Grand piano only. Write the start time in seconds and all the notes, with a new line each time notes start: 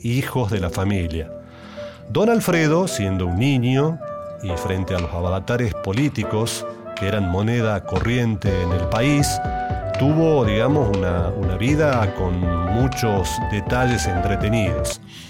0.52 B3 F#4 G4 D5
2.51 B3 F#4 G4 D5
4.49 B3 F#4 A4 D5
6.22 A#3 F4 A4 D5
8.46 B3 F#4 G4 D5
8.70 B3 F#4 G4 B4
9.08 B3 F#4 G4 D5
9.45 B3 F#4 G4 D5
9.70 B3 F#4 G4 D5
10.08 B3 F#4 G4 D5
10.44 B3 F#4 G4 B4
10.69 B3 F#4 G4 A4
11.07 B3 F#4 G4 C#5
11.43 B3 F#4 G4 D5
11.68 B3 F#4 G4 B4
12.06 B3 F#4 G4 D5
12.42 B3 F#4 A4 D5
12.67 B3 F#4 A4 D5
13.05 B3 F#4 A4 D5
13.41 B3 F#4 A4 D5
13.66 B3 F#4 A4 D5
14.04 B3 F#4 A4 D5
14.16 A#3 F4 A4 D5
14.65 A#3 F4 A4 D5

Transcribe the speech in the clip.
hijos de la familia. Don Alfredo, siendo un niño y frente a los avatares políticos que eran moneda corriente en el país, tuvo, digamos, una, vida con muchos detalles entretenidos.